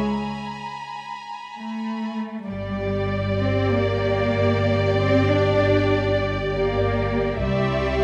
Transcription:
Already playing: violin section G#5 A#5 B5
1.56 cello section A3
2.47 double bass section G1, cello section G3, viola section G4, violin section D5
3.42 cello section C4
3.73 cello section A#3
4.96 cello section C4
5.26 cello section D4
6.51 cello section A#3
7.43 double bass section C2, cello section G3, viola section G4, violin section D5 E5 C6 C#6

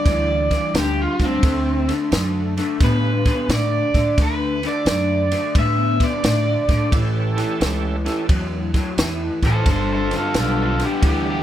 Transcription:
Already playing: overdriven electric guitar D5
0.05 upright bass D2, clean electric guitar G2 E3, kick, snare, ride
0.51 clean electric guitar G2 E3, kick, snare, ride
0.74 upright bass D2, clean electric guitar G2 D3, snare, ride
0.79 overdriven electric guitar G4
1.01 overdriven electric guitar F4
1.19 upright bass D2, clean electric guitar G2 D3, kick, snare, ride
1.25 overdriven electric guitar C4
1.43 upright bass D2, clean electric guitar D3 A3, kick, snare, ride
1.88 clean electric guitar D3 A3, snare, ride
2.12 upright bass F#2, clean electric guitar D3 A3, snare, ride
2.57 clean electric guitar D3 A3, snare, ride
2.80 upright bass A2, clean electric guitar D3 B3, overdriven electric guitar B4, kick, snare, ride
3.26 clean electric guitar D3 B3, kick, snare, ride
3.49 upright bass A2, clean electric guitar D3 A3, snare, ride
3.54 overdriven electric guitar D5
3.94 upright bass A2, clean electric guitar D3 A3, kick, snare, ride
4.17 upright bass D2, clean electric guitar D3 A3, kick, snare, ride
4.22 overdriven electric guitar B4
4.63 clean electric guitar D3 A3, snare, ride
4.67 overdriven electric guitar D5
4.85 upright bass F#2, clean electric guitar D3 A3, snare, ride
5.32 clean electric guitar D3 A3, snare, ride
5.55 upright bass A2, clean electric guitar D3 B3, overdriven electric guitar E5, kick, ride
6.00 clean electric guitar D3 B3, kick, snare, ride
6.04 overdriven electric guitar D5
6.23 upright bass A2, clean electric guitar D3 A3, snare, ride
6.68 upright bass A2, clean electric guitar D3 A3, kick, snare, ride
6.91 upright bass A1, clean electric guitar A2 E3, tonewheel organ A3 C#4 E4 G4 A4, kick, ride
7.37 clean electric guitar A2 E3, snare, ride
7.60 upright bass C#2, clean electric guitar A2 E3, snare, ride
8.04 clean electric guitar A2 E3, tonewheel organ A3 C#4 E4 G4 A4, snare, ride
8.29 upright bass E2, clean electric guitar A2 F#3, kick, ride
8.74 clean electric guitar A2 F#3, kick, snare, ride
8.98 upright bass E2, clean electric guitar A2 E3, snare, ride
9.42 upright bass A1, clean electric guitar A2 E3, overdriven electric guitar A4, kick, snare, ride
9.47 overdriven electric guitar C5
9.66 upright bass G1, clean electric guitar G2 D3, overdriven electric guitar A4, kick, snare, ride
9.70 overdriven electric guitar C5
9.93 overdriven electric guitar A4 C5
10.11 clean electric guitar G2 D3, snare, ride
10.16 overdriven electric guitar F4 A4
10.34 upright bass B1, clean electric guitar G2 D3, tonewheel organ B3 D4 F4 G4 B4, snare, ride
10.39 overdriven electric guitar F4 A4
10.62 overdriven electric guitar F4 A4
10.79 clean electric guitar G2 D3, snare, ride
10.84 overdriven electric guitar B3 G4
11.02 upright bass D2, clean electric guitar G2 E3, kick, ride
11.07 overdriven electric guitar B3 G4
11.30 overdriven electric guitar B3 G4

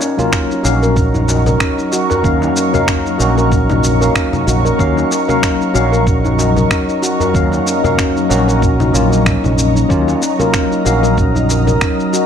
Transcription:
Already playing: ambient pad F#3 D#5 A#5 C#6
0.01 handpan C#4, darbuka ka, darbuka tek, shaker
0.17 tine electric piano F#3 A#3 C#4 F4, handpan A#4, low conga, shaker
0.33 handpan C#4, finger snap, kick, shaker
0.51 handpan D#4, shaker
0.63 fretless electric bass A#1, tine electric piano F#3 A#3 C#4 F5, handpan F#4, darbuka tek, shaker
0.83 handpan A#4, shaker
0.97 handpan C#4, kick, shaker
1.14 handpan D#4, darbuka dum, shaker
1.29 handpan F#4, darbuka tek, shaker
1.46 handpan A#4, darbuka ka, low conga, shaker
1.60 handpan C#4, finger snap, kick, shaker
1.78 handpan D#4, shaker
1.92 handpan F#4, darbuka ka, shaker
2.10 handpan A#4, darbuka tek, darbuka dum, shaker
2.23 fretless electric bass D#2, tine electric piano F#3 A#3 C#4 F5, handpan C#4, kick, shaker
2.42 handpan D#4, darbuka tek, shaker
2.56 handpan C#4, darbuka ka, darbuka tek, shaker
2.73 tine electric piano F#3 A#3 C#4 F5, handpan A#4, low conga, darbuka dum, shaker
2.88 handpan C#4, finger snap, kick, shaker
3.06 handpan D#4, shaker
3.18 fretless electric bass A#1, tine electric piano F#3 A#3 C#4 F#4, handpan F#4, darbuka tek, shaker
3.38 handpan A#4, shaker
3.52 handpan C#4, kick, shaker
3.70 handpan D#4, darbuka tek, low conga, darbuka dum, shaker
3.84 handpan F#4, shaker
4.00 tine electric piano F#3 A#3 C#4, handpan A#4, darbuka ka, shaker
4.04 tine electric piano F5
4.15 handpan C#4, finger snap, kick, shaker
4.33 handpan D#4, darbuka dum, low conga, shaker
4.47 fretless electric bass A#1, handpan F#4, shaker
4.65 handpan A#4, shaker
4.78 fretless electric bass D#2, tine electric piano F#3 A#3 C#4 F5, handpan C#4, kick, shaker
4.97 handpan D#4, darbuka ka, darbuka tek, shaker
5.11 handpan C#4, darbuka ka, darbuka tek, shaker
5.28 tine electric piano F#3 A#3 C#4 F5, handpan A#4, low conga, shaker
5.42 handpan C#4, finger snap, kick, shaker
5.61 handpan D#4, shaker
5.74 fretless electric bass A#1, tine electric piano F#3 A#3 C#4 F5, handpan F#4, darbuka tek, shaker
5.92 handpan A#4, shaker
6.07 handpan C#4, kick, shaker
6.25 handpan D#4, darbuka dum, shaker
6.39 handpan F#4, darbuka tek, shaker
6.57 handpan A#4, darbuka ka, low conga, shaker
6.71 handpan C#4, finger snap, kick, shaker
6.89 handpan D#4, shaker
7.02 handpan F#4, darbuka ka, shaker
7.20 handpan A#4, darbuka tek, darbuka dum, shaker
7.34 fretless electric bass D#2, tine electric piano F#3 A#3 C#4 F5, handpan C#4, kick, shaker
7.52 handpan D#4, darbuka tek, shaker
7.66 handpan C#4, darbuka ka, darbuka tek, shaker
7.83 tine electric piano F#3 A#3 C#4 F5, handpan A#4, darbuka dum, low conga, shaker
7.98 handpan C#4, finger snap, kick, shaker
8.16 handpan D#4, shaker
8.29 fretless electric bass A#1, tine electric piano F#3 A#3 C#4 F#4, handpan F#4, darbuka tek, shaker
8.48 handpan A#4, shaker
8.62 handpan C#4, kick, shaker
8.80 handpan D#4, darbuka tek, darbuka dum, low conga, shaker
8.93 fretless electric bass A#1, tine electric piano F#3 A#3 C#4 F4, handpan C#4, shaker
9.10 tine electric piano F#3 A#3 C#4, handpan C#4, darbuka ka, shaker
9.14 tine electric piano F#4
9.26 handpan C#4, finger snap, kick, shaker
9.44 fretless electric bass A#1, handpan D#4, low conga, darbuka dum, shaker
9.58 handpan C#4, darbuka tek, shaker
9.75 handpan D#4, shaker
9.89 fretless electric bass D#2, tine electric piano F#3 A#3 C#4 F4, handpan C#4, ambient pad D#6, kick, shaker
10.08 handpan D#4, darbuka ka, darbuka tek, shaker
10.22 handpan C#4, darbuka ka, darbuka tek, shaker
10.39 tine electric piano F#3 A#3 C#4 F4, handpan A#4, low conga, shaker
10.54 handpan C#4, finger snap, kick, shaker
10.72 handpan D#4, shaker
10.84 fretless electric bass A#1, tine electric piano F#3 A#3 C#4 F5, handpan F#4, darbuka tek, shaker
11.03 handpan A#4, shaker
11.17 handpan C#4, kick, shaker
11.35 handpan D#4, darbuka dum, shaker
11.49 handpan F#4, darbuka tek, shaker
11.67 handpan A#4, darbuka ka, low conga, shaker
11.81 handpan C#4, finger snap, kick, shaker
11.99 handpan D#4, shaker
12.13 handpan F#4, darbuka ka, shaker

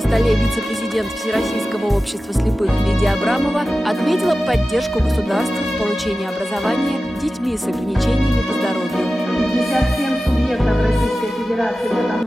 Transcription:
0.03 fingered electric bass G#1, upright piano G#2 G3 A#3 C#4 E4, violin section C#5
1.02 violin section C#5
1.35 upright piano G#2 G3 A#3 C#4 E4
1.90 fingered electric bass G1
2.34 fingered electric bass A#1, upright piano G#2 G3 A#3 C#4 E4
2.67 fingered electric bass G#1, upright piano F#3 A#3 B3 D#4, violin section C#5
3.20 upright piano F#3 A#3 B3 D#4
3.65 upright piano F#3 A#3 B3 D#4, violin section D#5
3.98 upright piano F#3 A#3 B3 D#4
4.54 fingered electric bass B1
4.99 fingered electric bass C#2, upright piano F#3 A#3 B3 D#4
5.31 upright piano F#3 A#3 B3 D#4, violin section C#5
6.30 violin section C#5
6.63 upright piano F#3 A#3 B3 D#4
7.61 upright piano F#3 A#3 B3 D#4
7.95 fingered electric bass G#1, upright piano F#3 A#3 B3 D#4, violin section C#5
8.48 upright piano F#3 A#3 B3 D#4
8.93 upright piano F#3 A#3 B3 D#4, violin section D#5
9.26 upright piano F#3 A#3 B3 D#4
9.81 fingered electric bass B1
10.25 fingered electric bass C#2, upright piano F#3 A#3 B3 D#4
10.59 fingered electric bass G#1, upright piano F#3 G#3 B3 D#4, violin section B4
11.58 violin section B4
11.90 upright piano F#3 G#3 B3 D#4

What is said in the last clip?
столе, вице-президент Всероссийского общества слепых Лидия Абрамова отметила поддержку государства в получении образования детьми с ограничениями по здоровью. 57 субъектов Российской Федерации в этом